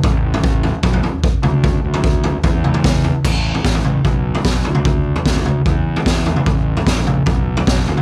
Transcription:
<<
  \new Staff \with { instrumentName = "Fingered electric bass" } { \clef bass \time 4/4 \key d \major \tempo 4 = 149 a,,2 b,,8 r4 d,8~ | d,8 d,4. e,2 | a,,4 a,,4 b,,4 b,,8 d,8~ | d,4 d,4 e,4 e,4 |
a,,4 bes,,4 b,,4 b,,8 d,8 | }
  \new DrumStaff \with { instrumentName = "Drums" } \drummode { \time 4/4 <bd tomfh>8. tomfh16 bd8 tomfh8 <bd tomfh>16 tomfh16 tomfh8 bd8 <tomfh toml>8 | <bd tomfh>8. tomfh16 bd8 tomfh8 <bd tomfh>8 toml16 toml16 <bd sn toml>8 tomfh8 | <cymc bd tomfh>8. tomfh16 <bd sn>16 tomfh16 toml8 <bd tomfh>8. tomfh16 <bd sn>8 tomfh16 toml16 | <bd tomfh>8. tomfh16 <bd sn>16 tomfh16 toml8 <bd tomfh>8. tomfh16 <bd sn>8 tomfh16 toml16 |
<bd tomfh>8. tomfh16 <bd sn>16 tomfh16 toml8 <bd tomfh>8. tomfh16 <bd sn>8 tomfh16 toml16 | }
>>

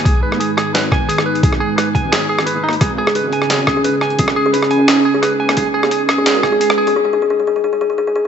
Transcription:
<<
  \new Staff \with { instrumentName = "Clean electric guitar" } { \time 4/4 \key gis \minor \tempo 4 = 174 gis'8 b'8 gis'8 gis'8 b'8 gis''8 gis'8 b'8 | gis'8 gis'8 b'8 gis''8 gis'8 gis'8 b'8 dis'8 | gis'8 gis'8 b'8 gis''8 gis'8 gis'8 b'8 gis''8 | gis'8 gis'8 b'8 gis''8 gis'8 gis'8 b'8 gis''8 |
gis'8 gis'8 gis'8 gis'8 gis'8 gis'8 gis'8 gis'8 | r1 | }
  \new Staff \with { instrumentName = "Kalimba" } { \time 4/4 \key gis \minor r1 | r1 | r8. gis'16 gis'16 r4. gis'16 gis'16 r8. | r8. gis'16 gis'16 r4. gis'16 gis'16 r8. |
r8. gis'16 r8. gis'16 r8. gis'16 r8. gis'16 | gis'16 gis'16 gis'16 gis'16 gis'16 gis'16 gis'16 gis'16 gis'16 gis'16 gis'16 gis'16 gis'16 gis'16 gis'16 r16 | }
  \new Staff \with { instrumentName = "Analog synth pad" } { \time 4/4 \key gis \minor << { <gis b'>1~ | <gis b'>1~ | <gis b'>1~ | <gis b'>1~ |
<gis b'>1 | r1 | } \\ { dis'1~ | dis'1 | cis'1~ | cis'1~ |
cis'1 | r1 | } >> }
  \new Staff \with { instrumentName = "Wobble bass" } { \clef bass \time 4/4 \key gis \minor dis,4 r8 gis,,2~ gis,,8~ | gis,,8 r4 gis,,4. fis,,8 dis,8 | gis,,4. gis,,2~ gis,,8~ | gis,,8 r4 gis,,8 gis,8 r4 dis,8~ |
dis,4 r8 gis,,2~ gis,,8 | r1 | }
  \new DrumStaff \with { instrumentName = "Drums" } \drummode { \time 4/4 <hh bd>8. ss16 hh8 <hh ss>8 <hh sn>8 <bd ss>8 hh16 ss8 hh16 | <hh bd>16 ss8. <hh ss>8 <hh bd>8 <hh ss sn>8. ss16 hh8 r32 ss32 hh16 | <hh bd ss>8. ss16 hh8 hh16 ss16 <hh sn>8 <bd ss>8 hh8 ss16 hh16 | <hh bd>16 ss8. hh16 ss16 hh8 <hh ss sn>4 <hh ss>8. <hh ss>16 |
<hh bd>8. ss16 hh8 <hh ss>8 <hh sn>8 <bd ss>8 hh16 ss8 hh16 | r4 r4 r4 r4 | }
>>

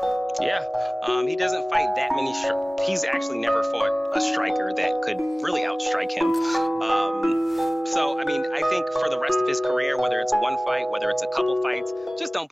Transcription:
\new Staff \with { instrumentName = "Music box" } { \time 6/8 \key b \major \tempo 4. = 58 << { fis''2 r8 gis''8 | ais''4. cis'''8 dis'''8 cis'''8 | fis''2 r4 | b''8 cis'''8 dis'''8 e'''4. |
fis'''8 dis'''8 cis'''8 dis'''4 fis''8 | gis''4. cis'''4. | } \\ { b'8 <dis'' fis''>8 <dis'' fis''>8 fis'8 <dis'' fis''>8 <dis'' fis''>8 | cis'8 <cis'' e''>8 <cis'' e''>8 cis'8 <cis'' e''>8 <cis'' e''>8 | dis'8 <b' fis''>8 <b' fis''>8 dis'8 <b' fis''>8 <b' fis''>8 | e'8 <b' g''>8 <b' g''>8 e'8 <b' g''>8 <b' g''>8 |
b'8 <b' dis''>8 <b' dis''>8 fis'8 <b' dis''>8 <b' dis''>8 | gis'8 <b' dis''>8 <b' dis''>8 fis'8 <ais' e''>8 <ais' e''>8 | } >> }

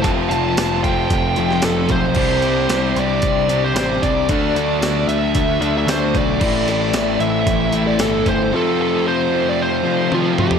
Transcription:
<<
  \new Staff \with { instrumentName = "Lead electric guitar" } { \time 4/4 \key f \lydian \tempo 4 = 113 a''8 a''4 g''4. a'8 c''8~ | c''4. d''4~ d''16 c''16 c''8 d''8~ | d''4. e''4~ e''16 e''16 c''8 d''8~ | d''8 d''4 e''4~ e''16 d''16 a'8 c''8 |
a'8 a'8 c''8. d''16 c''4 f'8 g'8 | }
  \new Staff \with { instrumentName = "Overdriven electric guitar" } { \time 4/4 \key f \lydian <f, c f a c' f'>8 <f a c' f'>8 <f a c' f'>8 <f a c' f'>4 <f a c' f'>8 <f, c f a c' f'>4 | <c g c' d' g'>8 <c' d' g'>8 <g c' d' g'>8 <c' d' g'>4 <c' d' g'>8 <c g c' d' g'>4 | <d a d' fis'>8 <a d' fis'>8 <d a d' fis'>8 <a d' fis'>4 <a d' fis'>8 <d a d' fis'>4 | <a, e a c' e'>8 <a c' e'>8 <e a c' e'>8 <a c' e'>4 <a c' e'>8 <a, e a c' e'>4 |
<f, c f a c' f'>8 <f a c' f'>8 <f a c' f'>8 <f a c' f'>4 <f a c' f'>8 <f, c f a c' f'>4 | }
  \new Staff \with { instrumentName = "Distorted electric guitar" } { \time 4/4 \key f \lydian <f a c' f'>1 | <c g c' d'>1 | <d fis a d'>1 | <a, e a c' e'>1 |
<f a c' f'>1 | }
  \new Staff \with { instrumentName = "Overdriven electric guitar" } { \clef bass \time 4/4 \key f \lydian <f, c f>2~ <f, c f>8 <f, c f>8 <f, c f>4 | <c g c'>2~ <c g c'>8 <c g c'>8 <c g c'>4 | <d a d'>2~ <d a d'>8 <d a d'>8 <d a d'>4 | <a, e a>2~ <a, e a>8 <a, e a>8 <a, e a>4 |
<f, c f>2~ <f, c f>8 <f, c f>8 <f, c f>4 | }
  \new Staff \with { instrumentName = "Picked electric bass" } { \clef bass \time 4/4 \key f \lydian f,,8 f,,8 f,,8 f,,8 f,,8 f,,8 f,,8 b,,8 | c,4 c,8 c,8 c,4 a,,8 c,8 | d,8 d,8 d,8 d,8 d,8 d,8 d,8 b,,8 | a,,4 a,,8 a,,8 a,,4 g,,8 g,,8 |
r1 | }
  \new DrumStaff \with { instrumentName = "Drums" } \drummode { \time 4/4 <hh bd>8 hh8 <hh sn tamb>8 <hh bd>8 <hh bd>8 hh16 sn16 <hh sn tamb>8 <hh bd>8 | <cymc bd>8 hh8 <hh sn tamb>8 hh8 <hh bd>8 hh8 <hh sn tamb>8 <hh bd>8 | <hh bd>8 hh8 <hh sn tamb>8 hh8 <hh bd>8 hh8 <hh sn tamb>8 <hh bd>8 | <cymc bd>8 hh8 <hh sn tamb>8 hh8 <hh bd>8 hh8 <hh sn tamb>8 <hh bd>8 |
r4 r4 r4 tommh8 toml16 tomfh16 | }
>>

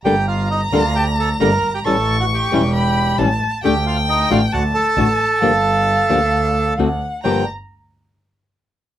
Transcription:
<<
  \new Staff \with { instrumentName = "Violin" } { \time 4/4 \key g \minor \tempo 4 = 134 bes''1 | cis'''2 b''4 a''4 | g''2 a''2 | f''2. fis''4 |
bes''8 r2. r8 | }
  \new Staff \with { instrumentName = "Bandoneon" } { \time 4/4 \key g \minor <g' g''>8 <f' f''>8 <ees' ees''>8 <f' f''>8 <g' g''>8 <a' a''>8 <bes' bes''>8. <g' g''>16 | <a' a''>8. <fis' fis''>16 <g' g''>2 r4 | <g' g''>8 <f' f''>8 <ees' ees''>8 <f' f''>8 <fis' fis''>8 <a' a''>4.~ | <a' a''>2. r4 |
g''8 r2. r8 | }
  \new Staff \with { instrumentName = "Nylon-string guitar" } { \time 4/4 \key g \minor <d g bes d' a'>8 r4 <d g bes d' a'>8 r4 <d g bes d' a'>8 r8 | <e g cis' e'>8 r4 <e g cis' e'>8 r4 <e g cis' e'>8 r8 | <d a d' g'>8 r4 <d a d' fis'>8 r4 <d a d' fis'>8 r8 | <d f bes d' g'>8 r4 <d f bes d' g'>8 r4 <d a c' fis'>8 r8 |
<g, d f bes d' g'>8 r2. r8 | }
  \new Staff \with { instrumentName = "Double bass" } { \clef bass \time 4/4 \key g \minor g,,4. d,4. g,,8 g,,8 | a,,4. e,,4. a,,8 r8 | d,4. a,,8 d,8 r8 a,,8 r8 | g,,4. d,4. d,8 r8 |
g,,8 r2. r8 | }
>>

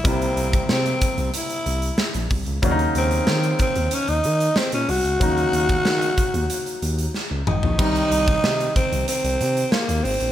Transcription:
<<
  \new Staff \with { instrumentName = "Tenor saxophone" } { \time 4/4 \key c \phrygian \tempo 4 = 93 c'4 c'4 e'4. r8 | r8 c'4 c'8 des'16 ees'8. c'16 des'16 ges'8~ | ges'2. r8 ees'8~ | ees'4. c'8 c'4 bes8 c'8 | }
  \new Staff \with { instrumentName = "Grand piano" } { \clef bass \time 4/4 \key c \phrygian <c g bes e'>1 | <des ges bes d' ees'>1 | <des ges bes ees'>1 | <c ees g ees'>1 | }
  \new Staff \with { instrumentName = "Analog synth bass" } { \clef bass \time 4/4 \key c \phrygian c,8 c,8 c8 r16 c,16 r8 c,8 r16 bes,,16 c,16 des,16 | ees,8 ees,8 ees8 r16 ees,16 r16 ees,16 ees8 r16 bes,16 c,16 des,16 | ees,8 ees,8 ees8 r16 ees,16 r8 ees,8 r16 des,16 aes,,16 bes,,16 | c,8 c,8 c8 r16 c,16 r16 c,16 c8 r16 ees,16 aes,,16 bes,,16 | }
  \new DrumStaff \with { instrumentName = "Drums" } \drummode { \time 4/4 <hh bd>16 hh16 hh16 <hh bd>16 sn16 hh16 <hh bd>16 hh16 hh16 hh16 hh16 hh16 sn16 hh16 <hho bd>16 hh16 | <hh bd>16 hh16 hh16 hh16 sn16 hh16 <hh bd>16 hh16 hh16 hh16 hh16 hh16 sn16 hh16 hho16 hh16 | <hh bd>16 hh16 hh16 <hh bd>16 sn16 hh16 <hh bd>16 hh16 hh16 hh16 hh16 hh16 sn8 toml16 tomfh16 | <cymc bd>16 hh16 hh16 <hh bd>16 sn16 hh16 <hh bd>16 hh16 hh16 hh16 hh16 hh16 sn16 hh16 hho16 hh16 | }
>>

